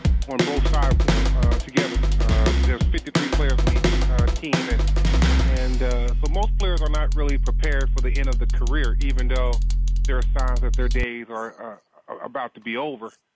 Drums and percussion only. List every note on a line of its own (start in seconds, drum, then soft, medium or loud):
0.05 kick loud
0.05 closed hi-hat medium
0.22 closed hi-hat medium
0.31 closed hi-hat soft
0.39 snare loud
0.39 closed hi-hat medium
0.48 closed hi-hat soft
0.57 closed hi-hat medium
0.65 snare medium
0.74 closed hi-hat medium
0.83 snare medium
0.83 closed hi-hat soft
0.91 kick loud
0.91 closed hi-hat medium
1.00 snare soft
1.08 snare loud
1.08 closed hi-hat medium
1.17 snare medium
1.25 snare medium
1.25 closed hi-hat medium
1.25 open hi-hat medium
1.43 kick loud
1.43 closed hi-hat medium
1.51 snare medium
1.60 closed hi-hat medium
1.69 closed hi-hat soft
1.77 snare loud
1.77 closed hi-hat medium
1.94 closed hi-hat medium
2.03 snare soft
2.12 closed hi-hat medium
2.20 snare soft
2.20 closed hi-hat soft
2.29 kick loud
2.29 snare soft
2.29 closed hi-hat medium
2.46 snare loud
2.46 closed hi-hat medium
2.63 snare soft
2.63 closed hi-hat medium
2.63 open hi-hat medium
2.81 kick loud
2.81 closed hi-hat medium
2.98 closed hi-hat medium
3.07 closed hi-hat soft
3.15 snare loud
3.15 closed hi-hat medium
3.24 closed hi-hat soft
3.32 snare loud
3.32 closed hi-hat medium
3.41 closed hi-hat soft
3.50 closed hi-hat medium
3.50 closed hi-hat loud
3.58 snare soft
3.58 closed hi-hat soft
3.67 kick loud
3.67 snare loud
3.67 closed hi-hat medium
3.76 snare medium
3.84 snare loud
3.84 closed hi-hat medium
3.93 snare medium
4.01 snare medium
4.01 closed hi-hat medium
4.01 open hi-hat medium
4.19 kick loud
4.19 closed hi-hat loud
4.19 closed hi-hat medium
4.27 snare medium
4.36 closed hi-hat medium
4.45 closed hi-hat soft
4.53 snare loud
4.53 closed hi-hat medium
4.70 closed hi-hat medium
4.79 snare soft
4.87 closed hi-hat loud
4.87 closed hi-hat medium
4.96 snare soft
4.96 closed hi-hat soft
5.05 snare soft
5.05 closed hi-hat medium
5.13 snare medium
5.13 closed hi-hat soft
5.22 snare loud
5.22 closed hi-hat loud
5.22 closed hi-hat medium
5.31 snare soft
5.39 snare soft
5.39 closed hi-hat medium
5.39 open hi-hat medium
5.48 closed hi-hat soft
5.57 closed hi-hat medium
5.57 crash medium
5.74 closed hi-hat medium
5.91 closed hi-hat medium
6.08 closed hi-hat medium
6.26 closed hi-hat medium
6.34 closed hi-hat soft
6.43 closed hi-hat medium
6.60 closed hi-hat medium
6.77 open hi-hat medium
6.86 closed hi-hat soft
6.95 closed hi-hat medium
7.12 closed hi-hat medium
7.29 closed hi-hat medium
7.46 closed hi-hat medium
7.64 closed hi-hat medium
7.72 closed hi-hat soft
7.81 closed hi-hat medium
7.98 closed hi-hat medium
8.15 open hi-hat medium
8.24 closed hi-hat soft
8.32 closed hi-hat medium
8.50 closed hi-hat medium
8.67 closed hi-hat medium
8.84 closed hi-hat medium
9.01 closed hi-hat medium
9.10 closed hi-hat soft
9.19 closed hi-hat medium
9.36 closed hi-hat medium
9.53 open hi-hat medium
9.62 closed hi-hat soft
9.70 closed hi-hat medium
9.88 closed hi-hat medium
9.96 closed hi-hat soft
10.05 closed hi-hat medium
10.22 closed hi-hat medium
10.39 closed hi-hat medium
10.48 closed hi-hat soft
10.57 closed hi-hat medium
10.74 closed hi-hat medium
10.91 open hi-hat medium
11.00 closed hi-hat soft